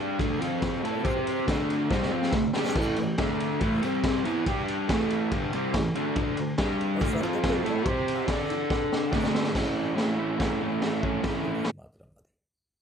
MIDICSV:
0, 0, Header, 1, 3, 480
1, 0, Start_track
1, 0, Tempo, 427350
1, 1170, Time_signature, 4, 2, 24, 8
1, 6448, Tempo, 422833
1, 13233, End_track
2, 0, Start_track
2, 0, Title_t, "Overdriven electric guitar"
2, 0, Program_c, 0, 29
2, 0, Note_on_c, 0, 55, 94
2, 0, Note_on_c, 0, 62, 108
2, 0, Note_on_c, 0, 67, 122
2, 205, Note_off_c, 0, 55, 0
2, 211, Note_off_c, 0, 62, 0
2, 211, Note_off_c, 0, 67, 0
2, 214, Note_on_c, 0, 50, 95
2, 234, Note_on_c, 0, 57, 109
2, 237, Note_on_c, 0, 62, 105
2, 445, Note_off_c, 0, 50, 0
2, 451, Note_on_c, 0, 53, 90
2, 453, Note_off_c, 0, 57, 0
2, 456, Note_off_c, 0, 62, 0
2, 457, Note_on_c, 0, 60, 106
2, 464, Note_on_c, 0, 65, 108
2, 924, Note_off_c, 0, 53, 0
2, 927, Note_off_c, 0, 60, 0
2, 930, Note_off_c, 0, 65, 0
2, 946, Note_on_c, 0, 57, 87
2, 951, Note_on_c, 0, 64, 92
2, 964, Note_on_c, 0, 69, 102
2, 1163, Note_off_c, 0, 57, 0
2, 1165, Note_off_c, 0, 64, 0
2, 1168, Note_on_c, 0, 60, 99
2, 1169, Note_on_c, 0, 67, 99
2, 1173, Note_off_c, 0, 69, 0
2, 1178, Note_on_c, 0, 72, 107
2, 1643, Note_off_c, 0, 60, 0
2, 1644, Note_off_c, 0, 67, 0
2, 1647, Note_on_c, 0, 50, 106
2, 1648, Note_off_c, 0, 72, 0
2, 1659, Note_on_c, 0, 57, 91
2, 1666, Note_on_c, 0, 62, 106
2, 2123, Note_off_c, 0, 50, 0
2, 2128, Note_on_c, 0, 48, 104
2, 2129, Note_off_c, 0, 57, 0
2, 2133, Note_off_c, 0, 62, 0
2, 2139, Note_on_c, 0, 60, 108
2, 2140, Note_on_c, 0, 55, 117
2, 2364, Note_off_c, 0, 48, 0
2, 2365, Note_off_c, 0, 60, 0
2, 2370, Note_off_c, 0, 55, 0
2, 2373, Note_on_c, 0, 53, 94
2, 2378, Note_on_c, 0, 60, 93
2, 2380, Note_on_c, 0, 65, 106
2, 2607, Note_off_c, 0, 53, 0
2, 2609, Note_off_c, 0, 60, 0
2, 2610, Note_off_c, 0, 65, 0
2, 2615, Note_on_c, 0, 50, 61
2, 2623, Note_on_c, 0, 57, 78
2, 2807, Note_off_c, 0, 50, 0
2, 2811, Note_off_c, 0, 57, 0
2, 2857, Note_on_c, 0, 55, 93
2, 2873, Note_on_c, 0, 62, 93
2, 2877, Note_on_c, 0, 67, 93
2, 3088, Note_off_c, 0, 55, 0
2, 3097, Note_off_c, 0, 62, 0
2, 3099, Note_off_c, 0, 67, 0
2, 3100, Note_on_c, 0, 45, 91
2, 3107, Note_on_c, 0, 52, 110
2, 3107, Note_on_c, 0, 57, 103
2, 3330, Note_off_c, 0, 45, 0
2, 3334, Note_off_c, 0, 52, 0
2, 3334, Note_off_c, 0, 57, 0
2, 3348, Note_on_c, 0, 45, 69
2, 3353, Note_on_c, 0, 52, 73
2, 3533, Note_off_c, 0, 45, 0
2, 3536, Note_off_c, 0, 52, 0
2, 3583, Note_on_c, 0, 50, 106
2, 3590, Note_on_c, 0, 57, 110
2, 3592, Note_on_c, 0, 62, 102
2, 4044, Note_off_c, 0, 50, 0
2, 4048, Note_on_c, 0, 45, 101
2, 4055, Note_off_c, 0, 57, 0
2, 4056, Note_off_c, 0, 62, 0
2, 4060, Note_on_c, 0, 52, 113
2, 4070, Note_on_c, 0, 57, 110
2, 4284, Note_off_c, 0, 45, 0
2, 4290, Note_off_c, 0, 52, 0
2, 4295, Note_off_c, 0, 57, 0
2, 4301, Note_on_c, 0, 48, 90
2, 4306, Note_on_c, 0, 55, 105
2, 4319, Note_on_c, 0, 60, 107
2, 4764, Note_off_c, 0, 48, 0
2, 4769, Note_on_c, 0, 52, 88
2, 4772, Note_off_c, 0, 55, 0
2, 4779, Note_off_c, 0, 60, 0
2, 4780, Note_on_c, 0, 59, 105
2, 4796, Note_on_c, 0, 64, 102
2, 5004, Note_off_c, 0, 52, 0
2, 5007, Note_off_c, 0, 59, 0
2, 5012, Note_on_c, 0, 55, 88
2, 5017, Note_off_c, 0, 64, 0
2, 5028, Note_on_c, 0, 62, 103
2, 5033, Note_on_c, 0, 67, 120
2, 5484, Note_off_c, 0, 55, 0
2, 5487, Note_on_c, 0, 45, 99
2, 5492, Note_off_c, 0, 62, 0
2, 5493, Note_on_c, 0, 52, 102
2, 5495, Note_off_c, 0, 67, 0
2, 5502, Note_on_c, 0, 57, 104
2, 5960, Note_off_c, 0, 45, 0
2, 5963, Note_off_c, 0, 52, 0
2, 5968, Note_off_c, 0, 57, 0
2, 5968, Note_on_c, 0, 43, 99
2, 5977, Note_on_c, 0, 50, 100
2, 5987, Note_on_c, 0, 55, 105
2, 6201, Note_off_c, 0, 43, 0
2, 6205, Note_off_c, 0, 50, 0
2, 6210, Note_off_c, 0, 55, 0
2, 6219, Note_on_c, 0, 48, 105
2, 6227, Note_on_c, 0, 55, 94
2, 6235, Note_on_c, 0, 60, 102
2, 6445, Note_off_c, 0, 48, 0
2, 6449, Note_off_c, 0, 55, 0
2, 6453, Note_off_c, 0, 60, 0
2, 6457, Note_on_c, 0, 45, 70
2, 6463, Note_on_c, 0, 52, 71
2, 6645, Note_off_c, 0, 45, 0
2, 6648, Note_off_c, 0, 52, 0
2, 6694, Note_on_c, 0, 50, 97
2, 6702, Note_on_c, 0, 57, 100
2, 6707, Note_on_c, 0, 62, 111
2, 6917, Note_off_c, 0, 50, 0
2, 6923, Note_off_c, 0, 57, 0
2, 6931, Note_off_c, 0, 62, 0
2, 6931, Note_on_c, 0, 50, 89
2, 6937, Note_on_c, 0, 57, 96
2, 6943, Note_on_c, 0, 62, 121
2, 7157, Note_off_c, 0, 50, 0
2, 7159, Note_off_c, 0, 57, 0
2, 7169, Note_off_c, 0, 62, 0
2, 7171, Note_on_c, 0, 50, 69
2, 7172, Note_on_c, 0, 57, 67
2, 7363, Note_off_c, 0, 50, 0
2, 7363, Note_off_c, 0, 57, 0
2, 7412, Note_on_c, 0, 55, 107
2, 7418, Note_on_c, 0, 62, 95
2, 7423, Note_on_c, 0, 67, 112
2, 7885, Note_off_c, 0, 55, 0
2, 7888, Note_off_c, 0, 62, 0
2, 7890, Note_off_c, 0, 67, 0
2, 7899, Note_on_c, 0, 50, 99
2, 7905, Note_on_c, 0, 57, 97
2, 7911, Note_on_c, 0, 62, 99
2, 8119, Note_off_c, 0, 50, 0
2, 8123, Note_on_c, 0, 53, 91
2, 8125, Note_off_c, 0, 57, 0
2, 8129, Note_on_c, 0, 60, 100
2, 8134, Note_off_c, 0, 62, 0
2, 8149, Note_on_c, 0, 65, 110
2, 8600, Note_off_c, 0, 53, 0
2, 8603, Note_off_c, 0, 60, 0
2, 8608, Note_on_c, 0, 57, 94
2, 8613, Note_off_c, 0, 65, 0
2, 8628, Note_on_c, 0, 64, 102
2, 8632, Note_on_c, 0, 69, 110
2, 8856, Note_off_c, 0, 57, 0
2, 8856, Note_on_c, 0, 60, 103
2, 8857, Note_off_c, 0, 64, 0
2, 8857, Note_on_c, 0, 67, 110
2, 8863, Note_off_c, 0, 69, 0
2, 8863, Note_on_c, 0, 72, 105
2, 9313, Note_off_c, 0, 60, 0
2, 9318, Note_on_c, 0, 62, 105
2, 9327, Note_off_c, 0, 67, 0
2, 9330, Note_off_c, 0, 72, 0
2, 9336, Note_on_c, 0, 69, 98
2, 9342, Note_on_c, 0, 74, 108
2, 10276, Note_off_c, 0, 62, 0
2, 10283, Note_on_c, 0, 50, 90
2, 10285, Note_off_c, 0, 69, 0
2, 10288, Note_off_c, 0, 74, 0
2, 10289, Note_on_c, 0, 57, 98
2, 10299, Note_on_c, 0, 62, 96
2, 10745, Note_on_c, 0, 45, 88
2, 10754, Note_off_c, 0, 57, 0
2, 10755, Note_off_c, 0, 50, 0
2, 10759, Note_on_c, 0, 52, 91
2, 10767, Note_off_c, 0, 62, 0
2, 10768, Note_on_c, 0, 57, 98
2, 10776, Note_on_c, 0, 61, 106
2, 10779, Note_on_c, 0, 64, 106
2, 11215, Note_off_c, 0, 45, 0
2, 11219, Note_on_c, 0, 45, 100
2, 11231, Note_off_c, 0, 52, 0
2, 11236, Note_off_c, 0, 57, 0
2, 11236, Note_on_c, 0, 52, 97
2, 11240, Note_on_c, 0, 57, 94
2, 11245, Note_off_c, 0, 61, 0
2, 11250, Note_on_c, 0, 61, 101
2, 11255, Note_off_c, 0, 64, 0
2, 11259, Note_on_c, 0, 64, 105
2, 11466, Note_off_c, 0, 64, 0
2, 11471, Note_on_c, 0, 64, 71
2, 11489, Note_off_c, 0, 61, 0
2, 11493, Note_on_c, 0, 61, 69
2, 11501, Note_off_c, 0, 57, 0
2, 11505, Note_on_c, 0, 57, 59
2, 11698, Note_off_c, 0, 52, 0
2, 11703, Note_on_c, 0, 52, 72
2, 11715, Note_off_c, 0, 57, 0
2, 11719, Note_on_c, 0, 57, 82
2, 11726, Note_off_c, 0, 61, 0
2, 11730, Note_on_c, 0, 61, 88
2, 11738, Note_off_c, 0, 64, 0
2, 11743, Note_on_c, 0, 64, 81
2, 11945, Note_off_c, 0, 64, 0
2, 11949, Note_on_c, 0, 64, 75
2, 11965, Note_off_c, 0, 61, 0
2, 11970, Note_on_c, 0, 61, 69
2, 11990, Note_off_c, 0, 57, 0
2, 11994, Note_on_c, 0, 57, 69
2, 12427, Note_off_c, 0, 64, 0
2, 12431, Note_on_c, 0, 64, 74
2, 12443, Note_off_c, 0, 61, 0
2, 12448, Note_on_c, 0, 61, 64
2, 12459, Note_off_c, 0, 57, 0
2, 12464, Note_on_c, 0, 57, 60
2, 12656, Note_off_c, 0, 45, 0
2, 12661, Note_on_c, 0, 45, 95
2, 12671, Note_off_c, 0, 52, 0
2, 12676, Note_on_c, 0, 52, 91
2, 12681, Note_off_c, 0, 57, 0
2, 12686, Note_off_c, 0, 61, 0
2, 12686, Note_on_c, 0, 57, 92
2, 12691, Note_on_c, 0, 61, 105
2, 12694, Note_off_c, 0, 64, 0
2, 12699, Note_on_c, 0, 64, 109
2, 13140, Note_off_c, 0, 45, 0
2, 13145, Note_on_c, 0, 45, 90
2, 13147, Note_off_c, 0, 52, 0
2, 13151, Note_on_c, 0, 52, 96
2, 13157, Note_off_c, 0, 57, 0
2, 13162, Note_on_c, 0, 57, 95
2, 13170, Note_off_c, 0, 61, 0
2, 13174, Note_on_c, 0, 61, 108
2, 13180, Note_off_c, 0, 64, 0
2, 13184, Note_on_c, 0, 64, 99
2, 13233, Note_off_c, 0, 45, 0
2, 13233, Note_off_c, 0, 52, 0
2, 13233, Note_off_c, 0, 57, 0
2, 13233, Note_off_c, 0, 61, 0
2, 13233, Note_off_c, 0, 64, 0
2, 13233, End_track
3, 0, Start_track
3, 0, Title_t, "Drums"
3, 218, Note_on_c, 9, 36, 116
3, 229, Note_on_c, 9, 51, 107
3, 331, Note_off_c, 9, 36, 0
3, 342, Note_off_c, 9, 51, 0
3, 468, Note_on_c, 9, 51, 89
3, 581, Note_off_c, 9, 51, 0
3, 698, Note_on_c, 9, 38, 109
3, 699, Note_on_c, 9, 36, 116
3, 700, Note_on_c, 9, 51, 104
3, 811, Note_off_c, 9, 36, 0
3, 811, Note_off_c, 9, 38, 0
3, 813, Note_off_c, 9, 51, 0
3, 952, Note_on_c, 9, 51, 82
3, 1065, Note_off_c, 9, 51, 0
3, 1177, Note_on_c, 9, 36, 111
3, 1182, Note_on_c, 9, 51, 102
3, 1290, Note_off_c, 9, 36, 0
3, 1295, Note_off_c, 9, 51, 0
3, 1425, Note_on_c, 9, 51, 82
3, 1537, Note_off_c, 9, 51, 0
3, 1662, Note_on_c, 9, 36, 116
3, 1670, Note_on_c, 9, 38, 113
3, 1672, Note_on_c, 9, 51, 105
3, 1774, Note_off_c, 9, 36, 0
3, 1782, Note_off_c, 9, 38, 0
3, 1784, Note_off_c, 9, 51, 0
3, 1910, Note_on_c, 9, 51, 77
3, 2022, Note_off_c, 9, 51, 0
3, 2140, Note_on_c, 9, 36, 120
3, 2149, Note_on_c, 9, 38, 69
3, 2253, Note_off_c, 9, 36, 0
3, 2262, Note_off_c, 9, 38, 0
3, 2275, Note_on_c, 9, 38, 60
3, 2387, Note_off_c, 9, 38, 0
3, 2499, Note_on_c, 9, 38, 74
3, 2600, Note_off_c, 9, 38, 0
3, 2600, Note_on_c, 9, 38, 90
3, 2613, Note_on_c, 9, 36, 112
3, 2713, Note_off_c, 9, 38, 0
3, 2726, Note_off_c, 9, 36, 0
3, 2846, Note_on_c, 9, 38, 102
3, 2958, Note_off_c, 9, 38, 0
3, 2972, Note_on_c, 9, 38, 98
3, 3084, Note_off_c, 9, 38, 0
3, 3093, Note_on_c, 9, 49, 100
3, 3096, Note_on_c, 9, 36, 114
3, 3205, Note_off_c, 9, 49, 0
3, 3208, Note_off_c, 9, 36, 0
3, 3329, Note_on_c, 9, 51, 77
3, 3441, Note_off_c, 9, 51, 0
3, 3571, Note_on_c, 9, 38, 123
3, 3573, Note_on_c, 9, 51, 98
3, 3579, Note_on_c, 9, 36, 118
3, 3683, Note_off_c, 9, 38, 0
3, 3685, Note_off_c, 9, 51, 0
3, 3691, Note_off_c, 9, 36, 0
3, 3822, Note_on_c, 9, 51, 78
3, 3934, Note_off_c, 9, 51, 0
3, 4050, Note_on_c, 9, 51, 106
3, 4056, Note_on_c, 9, 36, 118
3, 4162, Note_off_c, 9, 51, 0
3, 4168, Note_off_c, 9, 36, 0
3, 4297, Note_on_c, 9, 51, 77
3, 4409, Note_off_c, 9, 51, 0
3, 4534, Note_on_c, 9, 36, 114
3, 4535, Note_on_c, 9, 38, 119
3, 4537, Note_on_c, 9, 51, 113
3, 4646, Note_off_c, 9, 36, 0
3, 4647, Note_off_c, 9, 38, 0
3, 4649, Note_off_c, 9, 51, 0
3, 4776, Note_on_c, 9, 51, 76
3, 4888, Note_off_c, 9, 51, 0
3, 5015, Note_on_c, 9, 36, 116
3, 5017, Note_on_c, 9, 51, 114
3, 5127, Note_off_c, 9, 36, 0
3, 5129, Note_off_c, 9, 51, 0
3, 5259, Note_on_c, 9, 51, 79
3, 5371, Note_off_c, 9, 51, 0
3, 5496, Note_on_c, 9, 36, 112
3, 5501, Note_on_c, 9, 38, 109
3, 5503, Note_on_c, 9, 51, 101
3, 5608, Note_off_c, 9, 36, 0
3, 5614, Note_off_c, 9, 38, 0
3, 5616, Note_off_c, 9, 51, 0
3, 5732, Note_on_c, 9, 51, 73
3, 5845, Note_off_c, 9, 51, 0
3, 5970, Note_on_c, 9, 51, 111
3, 5972, Note_on_c, 9, 36, 111
3, 6082, Note_off_c, 9, 51, 0
3, 6084, Note_off_c, 9, 36, 0
3, 6210, Note_on_c, 9, 51, 79
3, 6322, Note_off_c, 9, 51, 0
3, 6444, Note_on_c, 9, 38, 117
3, 6447, Note_on_c, 9, 51, 104
3, 6448, Note_on_c, 9, 36, 105
3, 6558, Note_off_c, 9, 38, 0
3, 6560, Note_off_c, 9, 51, 0
3, 6561, Note_off_c, 9, 36, 0
3, 6690, Note_on_c, 9, 51, 75
3, 6803, Note_off_c, 9, 51, 0
3, 6920, Note_on_c, 9, 51, 96
3, 6927, Note_on_c, 9, 36, 121
3, 7034, Note_off_c, 9, 51, 0
3, 7041, Note_off_c, 9, 36, 0
3, 7163, Note_on_c, 9, 51, 76
3, 7276, Note_off_c, 9, 51, 0
3, 7399, Note_on_c, 9, 38, 115
3, 7401, Note_on_c, 9, 51, 97
3, 7408, Note_on_c, 9, 36, 122
3, 7512, Note_off_c, 9, 38, 0
3, 7515, Note_off_c, 9, 51, 0
3, 7521, Note_off_c, 9, 36, 0
3, 7658, Note_on_c, 9, 51, 66
3, 7772, Note_off_c, 9, 51, 0
3, 7892, Note_on_c, 9, 36, 111
3, 7897, Note_on_c, 9, 51, 94
3, 8006, Note_off_c, 9, 36, 0
3, 8011, Note_off_c, 9, 51, 0
3, 8140, Note_on_c, 9, 51, 82
3, 8253, Note_off_c, 9, 51, 0
3, 8371, Note_on_c, 9, 38, 120
3, 8373, Note_on_c, 9, 51, 98
3, 8374, Note_on_c, 9, 36, 120
3, 8485, Note_off_c, 9, 38, 0
3, 8487, Note_off_c, 9, 51, 0
3, 8488, Note_off_c, 9, 36, 0
3, 8627, Note_on_c, 9, 51, 78
3, 8740, Note_off_c, 9, 51, 0
3, 8849, Note_on_c, 9, 51, 112
3, 8851, Note_on_c, 9, 36, 125
3, 8963, Note_off_c, 9, 51, 0
3, 8964, Note_off_c, 9, 36, 0
3, 9103, Note_on_c, 9, 51, 90
3, 9217, Note_off_c, 9, 51, 0
3, 9331, Note_on_c, 9, 36, 121
3, 9331, Note_on_c, 9, 38, 118
3, 9334, Note_on_c, 9, 51, 117
3, 9444, Note_off_c, 9, 36, 0
3, 9445, Note_off_c, 9, 38, 0
3, 9447, Note_off_c, 9, 51, 0
3, 9580, Note_on_c, 9, 51, 77
3, 9693, Note_off_c, 9, 51, 0
3, 9811, Note_on_c, 9, 36, 114
3, 9812, Note_on_c, 9, 38, 66
3, 9925, Note_off_c, 9, 36, 0
3, 9925, Note_off_c, 9, 38, 0
3, 10060, Note_on_c, 9, 38, 86
3, 10173, Note_off_c, 9, 38, 0
3, 10288, Note_on_c, 9, 38, 87
3, 10293, Note_on_c, 9, 36, 110
3, 10401, Note_off_c, 9, 38, 0
3, 10406, Note_off_c, 9, 36, 0
3, 10417, Note_on_c, 9, 38, 83
3, 10530, Note_off_c, 9, 38, 0
3, 10542, Note_on_c, 9, 38, 102
3, 10644, Note_off_c, 9, 38, 0
3, 10644, Note_on_c, 9, 38, 102
3, 10757, Note_off_c, 9, 38, 0
3, 10774, Note_on_c, 9, 36, 111
3, 10779, Note_on_c, 9, 38, 106
3, 10781, Note_on_c, 9, 49, 112
3, 10781, Note_on_c, 9, 57, 55
3, 10888, Note_off_c, 9, 36, 0
3, 10893, Note_off_c, 9, 38, 0
3, 10895, Note_off_c, 9, 49, 0
3, 10895, Note_off_c, 9, 57, 0
3, 11259, Note_on_c, 9, 38, 107
3, 11261, Note_on_c, 9, 57, 57
3, 11372, Note_off_c, 9, 38, 0
3, 11375, Note_off_c, 9, 57, 0
3, 11737, Note_on_c, 9, 36, 106
3, 11739, Note_on_c, 9, 38, 108
3, 11741, Note_on_c, 9, 57, 57
3, 11851, Note_off_c, 9, 36, 0
3, 11852, Note_off_c, 9, 38, 0
3, 11855, Note_off_c, 9, 57, 0
3, 12213, Note_on_c, 9, 38, 109
3, 12215, Note_on_c, 9, 57, 61
3, 12326, Note_off_c, 9, 38, 0
3, 12328, Note_off_c, 9, 57, 0
3, 12455, Note_on_c, 9, 36, 81
3, 12568, Note_off_c, 9, 36, 0
3, 12686, Note_on_c, 9, 38, 115
3, 12689, Note_on_c, 9, 57, 59
3, 12692, Note_on_c, 9, 36, 117
3, 12800, Note_off_c, 9, 38, 0
3, 12802, Note_off_c, 9, 57, 0
3, 12806, Note_off_c, 9, 36, 0
3, 13150, Note_on_c, 9, 38, 110
3, 13152, Note_on_c, 9, 57, 56
3, 13233, Note_off_c, 9, 38, 0
3, 13233, Note_off_c, 9, 57, 0
3, 13233, End_track
0, 0, End_of_file